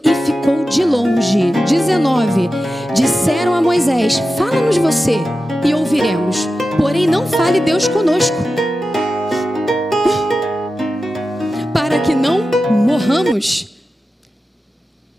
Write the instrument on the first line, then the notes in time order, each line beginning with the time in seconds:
hollow-body jazz guitar
0.06 C#3 C#4 F4 G#4 C5
0.30 G#4
0.43 C#4
0.67 C5
0.80 G#2
1.05 F4
1.16 C3
1.41 C#3
1.54 D#3 A#3 C#4 G4 C5
1.79 G4
1.91 A#3
2.16 A#4
2.27 A#2
2.52 C#4
2.64 C#3
2.89 C3
3.02 A#2 A#3 C#4 F4 G#4
3.27 F4
3.40 A#3
3.64 A#4
3.76 F3
4.01 C#4
4.14 C3
4.38 C#3
4.51 D#3 A#3 C#4 G4 C5
4.75 G4
4.88 A#3
5.13 A#4
5.25 A#2
5.50 C#4
5.62 F3
5.85 G3
5.98 G#2 G#3 D#4 F#4 A#4
6.35 G#3 D#4
6.60 C5
6.71 D#3
6.95 D#4
7.08 A#2
7.32 C3 A#4
7.45 C#3 F3 B3 D#4 C#5
7.82 F3 B4
8.08 D#4
8.20 C#3 B4
8.45 B3
8.56 F3 A#4
8.82 G#4
8.94 G#2 C4 D#4 F#4 G#4
9.31 C4 F#4
9.55 D#4
9.68 G#2 A#4
9.92 G#4
10.05 C4
10.30 A#4
10.42 G#2
10.79 C4 D#4
11.03 F#4
11.15 G#2
11.40 D#4
11.53 A#2
11.77 C3
11.90 C#3 F3 B3 G#4 A#4
12.27 F3 B3
12.53 B4
12.64 C#3
12.89 B3
13.00 F3
13.26 A#4